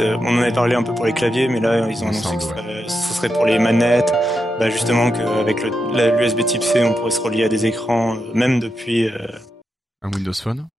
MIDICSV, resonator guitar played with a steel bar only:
0, 0, Header, 1, 2, 480
1, 0, Start_track
1, 0, Key_signature, -2, "major"
1, 0, Tempo, 588813
1, 1332, Tempo, 617284
1, 1802, Time_signature, 4, 2, 24, 8
1, 2772, Tempo, 657174
1, 3732, Tempo, 676437
1, 7151, End_track
2, 0, Start_track
2, 0, Title_t, "Resonator guitar played with a steel bar"
2, 0, Program_c, 0, 25
2, 0, Note_on_c, 0, 77, 89
2, 982, Note_off_c, 0, 77, 0
2, 2625, Note_on_c, 0, 74, 79
2, 2776, Note_off_c, 0, 74, 0
2, 2791, Note_on_c, 0, 77, 86
2, 2930, Note_on_c, 0, 74, 73
2, 2933, Note_off_c, 0, 77, 0
2, 3077, Note_off_c, 0, 74, 0
2, 3086, Note_on_c, 0, 74, 83
2, 3240, Note_off_c, 0, 74, 0
2, 3244, Note_on_c, 0, 77, 84
2, 3400, Note_off_c, 0, 77, 0
2, 3413, Note_on_c, 0, 77, 95
2, 3725, Note_off_c, 0, 77, 0
2, 4062, Note_on_c, 0, 72, 83
2, 4212, Note_off_c, 0, 72, 0
2, 4220, Note_on_c, 0, 70, 67
2, 4371, Note_off_c, 0, 70, 0
2, 4386, Note_on_c, 0, 72, 77
2, 4534, Note_off_c, 0, 72, 0
2, 4542, Note_on_c, 0, 74, 78
2, 4847, Note_off_c, 0, 74, 0
2, 4862, Note_on_c, 0, 72, 79
2, 5012, Note_off_c, 0, 72, 0
2, 5020, Note_on_c, 0, 74, 80
2, 5171, Note_off_c, 0, 74, 0
2, 5188, Note_on_c, 0, 70, 90
2, 6696, Note_off_c, 0, 70, 0
2, 7151, End_track
0, 0, End_of_file